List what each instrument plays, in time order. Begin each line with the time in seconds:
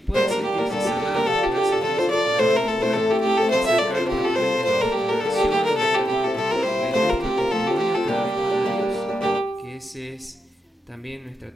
0.14 twelve-string acoustic guitar G2 D3 G3 A#3 D4 G4, fiddle C5
0.30 twelve-string acoustic guitar G3 A#3 D4 G4, fiddle A#4
0.41 twelve-string acoustic guitar G3 A#3 D4 G4, fiddle G4
0.57 twelve-string acoustic guitar G3 A#3 D4 G4, fiddle A#4
0.70 twelve-string acoustic guitar G2 D3 G3 A#3 D4 G4, fiddle A4
0.85 twelve-string acoustic guitar G3 A#3 D4 G4, fiddle G4
0.97 twelve-string acoustic guitar G3 A#3 D4 G4, fiddle G4 A4
1.14 twelve-string acoustic guitar G3 A#3 D4 G4, fiddle A#4
1.25 twelve-string acoustic guitar D3 F3 D4 F4 A4, fiddle A4
1.42 twelve-string acoustic guitar D4 F4 A4, fiddle G4
1.53 twelve-string acoustic guitar F3 D4 F4 A4, fiddle G4
1.69 twelve-string acoustic guitar D4 F4 A4, fiddle A4
1.81 twelve-string acoustic guitar D3 F3 D4 F4 A4, fiddle A4
1.97 twelve-string acoustic guitar D4 F4 A4, fiddle C5
2.09 twelve-string acoustic guitar F3 D4 F4 A4, fiddle D5
2.25 twelve-string acoustic guitar D4 F4 A4
2.38 twelve-string acoustic guitar A2 E3 A3 C4 E4 A4, fiddle C5
2.54 twelve-string acoustic guitar A3 C4 E4 A4, fiddle A#4
2.65 twelve-string acoustic guitar A3 C4 E4 A4, fiddle A4
2.81 twelve-string acoustic guitar A3 C4 E4 A4, fiddle C5
2.94 twelve-string acoustic guitar A2 E3 A3 C4 E4 A4, fiddle A4
3.10 twelve-string acoustic guitar A3 C4 E4 A4, fiddle G4
3.20 twelve-string acoustic guitar A3 C4, fiddle G4
3.26 twelve-string acoustic guitar E4 A4
3.37 fiddle A4, twelve-string acoustic guitar A4
3.41 twelve-string acoustic guitar A3 C4 E4
3.50 twelve-string acoustic guitar F3 G3 C4 F4, fiddle C5
3.55 twelve-string acoustic guitar A4
3.66 twelve-string acoustic guitar A4, fiddle E5
3.71 twelve-string acoustic guitar C4 F4
3.79 twelve-string acoustic guitar G3 C4 F4, fiddle D5
3.84 twelve-string acoustic guitar A4
3.94 twelve-string acoustic guitar A4, fiddle C5
3.98 twelve-string acoustic guitar C4 F4
4.08 twelve-string acoustic guitar F3 G3 C4 F4 A4, fiddle G4
4.24 twelve-string acoustic guitar C4 F4 A4, fiddle A4
4.36 twelve-string acoustic guitar G3 C4, fiddle C5
4.40 twelve-string acoustic guitar F4 A4
4.54 twelve-string acoustic guitar C4 F4 A4
4.64 twelve-string acoustic guitar G2 D3 G3 A#3, fiddle C5
4.69 twelve-string acoustic guitar D4 A4
4.82 twelve-string acoustic guitar A#3 D4 A4, fiddle A#4
4.86 twelve-string acoustic guitar G3
4.92 twelve-string acoustic guitar G3 A#3, fiddle G4
4.97 twelve-string acoustic guitar D4 A4
5.09 twelve-string acoustic guitar A#3 D4 A4, fiddle A#4
5.13 twelve-string acoustic guitar G3
5.21 twelve-string acoustic guitar G2 D3 G3, fiddle A4
5.25 twelve-string acoustic guitar A#3 D4 A4
5.35 fiddle G4
5.40 twelve-string acoustic guitar G3 A#3 D4 A4
5.50 twelve-string acoustic guitar G3 A#3, fiddle G4
5.54 twelve-string acoustic guitar D4 A4
5.65 twelve-string acoustic guitar A4, fiddle A#4
5.70 twelve-string acoustic guitar G3 A#3 D4
5.77 twelve-string acoustic guitar C3 G3, fiddle A4
5.81 twelve-string acoustic guitar C4 E4 G4
5.95 twelve-string acoustic guitar E4 G4, fiddle G4
5.99 twelve-string acoustic guitar C4
6.07 twelve-string acoustic guitar G3 C4 E4, fiddle G4
6.11 twelve-string acoustic guitar G4
6.24 twelve-string acoustic guitar C4 E4 G4, fiddle A4
6.36 twelve-string acoustic guitar C3 G3 C4 E4 G4, fiddle A4
6.51 twelve-string acoustic guitar E4 G4, fiddle A#4
6.56 twelve-string acoustic guitar C4
6.63 twelve-string acoustic guitar G3 C4 E4, fiddle C5
6.67 twelve-string acoustic guitar G4
6.81 twelve-string acoustic guitar C4 E4 G4
6.93 twelve-string acoustic guitar F3 A3 C4 F4 G4, fiddle C5
7.09 twelve-string acoustic guitar C4 F4 G4, fiddle A#4
7.22 twelve-string acoustic guitar A3 C4 F4, fiddle G4
7.26 twelve-string acoustic guitar G4
7.37 twelve-string acoustic guitar C4 F4 G4, fiddle A#4
7.51 twelve-string acoustic guitar F3 A3 C4 F4 G4, fiddle A4
7.67 twelve-string acoustic guitar C4 F4 G4, fiddle G4
7.78 twelve-string acoustic guitar A3 C4 F4 G4, fiddle G4
7.94 twelve-string acoustic guitar C4 F4 G4, fiddle A4
8.07 twelve-string acoustic guitar G2 D3 G3 A#3 D4 G4, fiddle G4
8.23 twelve-string acoustic guitar G3 A#3 D4 G4
8.35 twelve-string acoustic guitar G3 A#3 D4 G4
8.50 twelve-string acoustic guitar G3 A#3 D4 G4
8.64 twelve-string acoustic guitar G2 D3 G3 A#3 D4 G4
8.79 twelve-string acoustic guitar G3 A#3 D4 G4
8.92 twelve-string acoustic guitar G3 A#3 D4 G4
9.08 twelve-string acoustic guitar G3 A#3 D4 G4
9.21 twelve-string acoustic guitar G2 D3 G3 A#3 D4 G4, fiddle G4